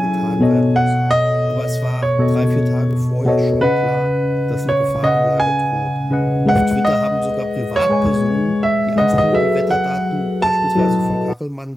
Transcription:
Already playing: tine electric piano F#3 C#4 E4 G#4 A4 C#5, grand piano G#5
0.39 tine electric piano B2 B3 A4 C#5 D#5
0.76 grand piano F#5
1.11 grand piano D#5
2.03 grand piano C#5
2.18 tine electric piano B2 B3 A4 C#5 D#5
3.25 tine electric piano B2 B3 A4 C#5 D#5
3.60 tine electric piano C#3 C#4 B4 D#5 F#5, grand piano B4
4.69 grand piano C#5
5.03 tine electric piano C#3 C#4 B4 D#5 F#5, grand piano D#5
5.40 grand piano G#5
6.10 tine electric piano C#3 C#4 B4 D#5 F#5
6.45 tine electric piano G#3 G#4 B4 D#5 E5, grand piano F#5
6.56 tine electric piano F#5
6.85 grand piano D#5
7.76 grand piano C#5
7.89 tine electric piano G#3 G#4 B4 D#5 G#5
8.63 grand piano E5
8.96 tine electric piano G#3 G#4 B4 D#5 F#5, grand piano D#5
9.18 grand piano D#5
9.32 tine electric piano F#3 F#4 G#4 A4 B4 E5, grand piano E5
9.71 grand piano F#5
10.42 grand piano A5
10.75 tine electric piano F#3 E4 F#4 A4 B4 D#5

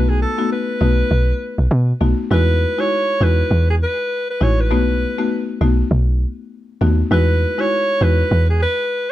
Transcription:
Already playing: log drum bass B1, marimba A3 B3 D#4 F#4, alto saxophone B4
0.09 alto saxophone G#4
0.22 alto saxophone A4
0.38 marimba A3 B3 D#4 F#4
0.52 alto saxophone B4
0.81 log drum bass B1, marimba A3 B3 D#4 F#4
1.11 log drum bass B1
1.58 log drum bass B1
1.71 log drum bass B2
2.01 log drum bass B1, marimba A3 B3 D#4 F#4
2.31 log drum bass E2, marimba G#3 D#4 E4 F#4, alto saxophone B4
2.78 marimba G#3 D#4 E4 F#4, alto saxophone C#5
3.21 log drum bass E2, marimba G#3 D#4 E4 F#4, alto saxophone B4
3.51 log drum bass E2
3.70 alto saxophone G#4
3.83 alto saxophone B4
4.30 alto saxophone B4
4.40 log drum bass A1, marimba G#3 D#4 E4 F#4, alto saxophone C#5
4.60 alto saxophone B4
4.71 log drum bass B1, marimba A3 B3 D#4 F#4
5.18 marimba A3 B3 D#4 F#4
5.61 log drum bass B1, marimba A3 B3 D#4 F#4
5.91 log drum bass B1
6.81 log drum bass D#2, marimba A3 B3 D#4 F#4
7.11 log drum bass E2, marimba G#3 D#4 E4 F#4, alto saxophone B4
7.58 marimba G#3 D#4 E4 F#4, alto saxophone C#5
8.01 log drum bass E2, marimba G#3 D#4 E4 F#4, alto saxophone B4
8.31 log drum bass E2
8.50 alto saxophone G#4
8.62 alto saxophone B4

